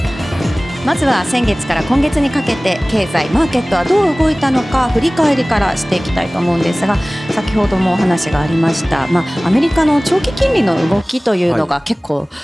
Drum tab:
HH |o-o-o-o-|o-o-o-o-|o-o-o-o-|o-o-o-o-|
SD |--o---o-|--o---o-|--o---o-|--o---o-|
FT |--------|--------|--------|--------|
BD |o--o----|o--oo---|o--o----|o--oo---|

HH |o-o-o-o-|o-o-o-o-|o-o-o-o-|o-o-o---|
SD |--o---o-|--o---o-|--o---o-|--o---o-|
FT |--------|--------|--------|-------o|
BD |o--o----|o--oo---|o--o----|o--oo---|